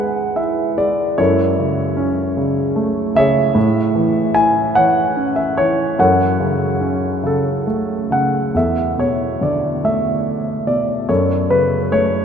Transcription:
grand piano
Already playing: C#3 G#3 G#4 B4 E5 F#5 G#5
0.36 E4 E5
0.78 G#3 D5
1.18 F#2 E4 A4 C#5
1.59 C#3
1.97 C#4
2.37 C#3
2.76 A3
3.15 C#3 G#4 C#5 E5
3.55 A2
3.95 E3
4.34 E4 G#5
4.75 E3 C#5 F#5
5.16 C#4
5.36 E5
5.58 E3 C#5
5.99 F#2 A4 C#5 F#5
6.40 C#3
6.81 C#4
7.23 C#3 A4
7.67 A3
8.10 C#3 F#5
8.54 E2 A4 E5
8.98 B2 C#5
9.41 D3 D5
9.84 A3 E5
10.67 B2 D5
11.09 F#2 A4 C#5
11.50 C#3 B4
11.92 A3 C#5

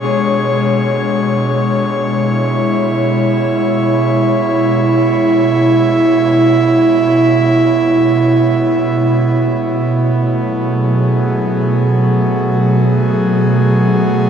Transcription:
analog synth pad
Already playing: B2 G#3 D4 C#5
2.09 E4
9.89 A3
10.28 F#3
10.54 G#4

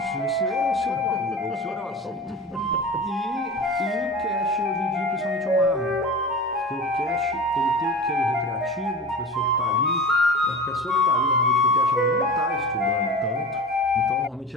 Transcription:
flute
Already playing: F5
0.19 E5
0.49 G5
0.76 G5
1.37 F5
2.55 C6
2.83 A#5
3.10 G#5
3.37 G5
3.62 F5
3.87 D#5
4.13 G#5
4.65 G5
4.93 F5
5.20 D#5
5.47 C#5
5.74 G4
6.03 C6
6.29 A#5
6.54 G#5
6.80 G5
7.06 F5
7.33 A#5
7.84 G#5
8.09 G5
8.34 F5
8.60 D#5
8.85 G#5
9.09 A#5
9.34 C6
9.59 C#6
9.85 D#6
10.10 F6
10.36 D#6
10.88 C#6
11.15 C6
11.43 C#6
11.96 B4
12.21 G#5
12.49 G5
12.80 F5
13.07 E5
13.36 G5
13.66 G5
14.24 F5

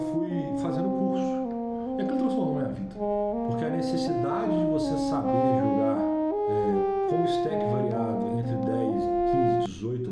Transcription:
french horn
Already playing: D#4
0.30 C#4
0.68 C4
1.45 A#3
1.87 C4
2.97 G#3
3.33 A#3
3.68 C4
4.08 F4
4.46 D#4
4.84 C#4
5.24 C4
5.60 C#4
5.95 D#4
6.33 G#4
6.72 G4
7.09 F4
7.50 G#3
7.93 A#3
8.43 C4
8.91 F4

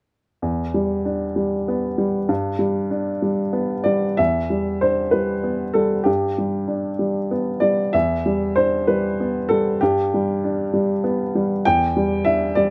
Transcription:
upright piano
0.42 E2
0.74 G3
1.05 D4
1.36 G3
1.68 B3
1.98 G3
2.29 G2
2.59 G3
2.91 D4
3.22 G3
3.53 B3
3.84 G3 D5
4.17 E2 E5
4.50 G3
4.81 D4 C5
5.11 G3 B4
5.44 B3
5.74 G3 A4
6.04 G2 G4
6.38 G3
6.68 D4
6.99 G3
7.31 B3
7.60 G3 D5
7.93 E2 E5
8.26 G3
8.56 D4 C5
8.87 G3 B4
9.20 B3
9.49 G3 A4
9.81 G2 G4
10.14 G3
10.44 D4
10.73 G3
11.04 B3
11.35 G3
11.65 E2 G5
11.97 G3
12.25 D4 E5
12.55 G3 D5

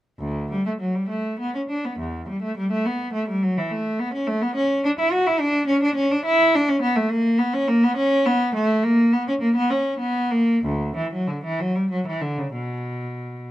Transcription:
cello
0.19 D2
0.51 G3
0.66 A3
0.80 F#3
0.95 G3
1.09 A3
1.40 B3
1.55 C#4
1.69 D4
1.85 B3
1.99 E2
2.29 G3
2.42 A3
2.57 G3
2.72 A3
2.86 B3
3.13 A3
3.29 G3
3.43 F#3
3.57 E3
3.71 A3
3.99 B3
4.14 C#4
4.27 A3
4.42 B3
4.56 C#4
4.84 D4
4.99 E4
5.12 F#4
5.26 E4
5.40 D4
5.67 C#4
5.83 D4
5.96 C#4
6.11 D4
6.26 E4
6.55 D4
6.69 C#4
6.82 B3
6.96 A3
7.10 A#3
7.38 B3
7.54 C#4
7.68 A#3
7.84 B3
7.97 C#4
8.26 B3
8.55 A3
8.83 A#3
9.13 B3
9.28 C#4
9.41 A#3
9.56 B3
9.70 C#4
10.00 B3
10.31 A#3
10.64 D2
10.96 E3
11.13 F#3
11.27 D3
11.44 E3
11.60 F#3
11.75 G3
11.91 F#3
12.07 E3
12.21 D3
12.38 C#3
12.54 B2

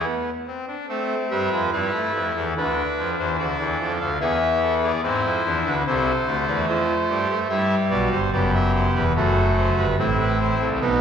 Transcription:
pipe organ
0.04 B3
0.47 C4
0.68 D4
0.89 A3 C4 A4
1.31 G2 G3 B4 E5
1.52 F2 F3 C5
1.72 G2 G3 E4 B4
1.93 A3
2.14 F2 F3
2.36 E2 E3 A4
2.57 D2 D3 D4 B4
2.98 F2 F3
3.19 E2 E3 C5
3.39 D2 D3 A4 D5
3.59 E2 E3
3.80 F2 F3
4.00 D2 D3 F5
4.20 E2 E3 B3 G#4 E5
4.41 B4
4.63 A4
4.83 G#4 D5
5.03 G#2 G#3 C4 E4 C5
5.24 F2 F3
5.45 E2 E3 D4
5.65 D2 D3 B4
5.86 C2 C3 E4 A4 C5
6.27 D2 D3 A3
6.47 E2 E3 D5
6.68 F2 F3 A4 C5
7.09 G2 G3 G4
7.29 A3
7.49 G2 G3 E4 E5
7.90 B1 B2 F#4 D5
8.12 G1 G2 C5
8.32 F#1 F#2 B3 G4 D5
8.54 E5
8.75 C5
8.95 E1 E2 B4
9.16 F#1 F#2 A3 F#4 A4
9.57 C5
9.77 G1 G2 B4
9.98 A1 A2 C4 E4 A4
10.19 B4
10.40 C5
10.60 C2 C3 A4
10.81 B1 B2 B3 D#4 B4

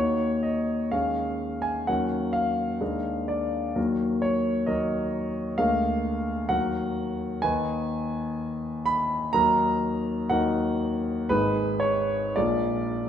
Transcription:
grand piano
Already playing: D#2 A#3 D#4 F#4 C#5
0.43 D#5
0.92 D#2 G#3 C#4 G#4 F5
1.62 G#5
1.87 D#2 F#3 C#4 A#4 F#5
2.33 F5
2.81 D#2 G#3 D4 A#4
3.28 D5
3.76 D#2 F#3 A#3 A#4
4.22 C#5
4.66 D#2 F#3 A#3 A#4 D#5
5.58 D2 G#3 A#3 A#4 F5
6.49 D#2 F#3 A#3 A#4 F#5
7.42 D#2 D#3 D#4 B4 G#5
8.86 B5
9.33 D#2 F#3 D#4 A#4 A#5
10.30 D#2 F#3 D#4 A#4 F#5
11.29 G#1 G#3 D#4 G#4 B4
11.80 C#5
12.36 A#1 G#3 A#3 F4 D5

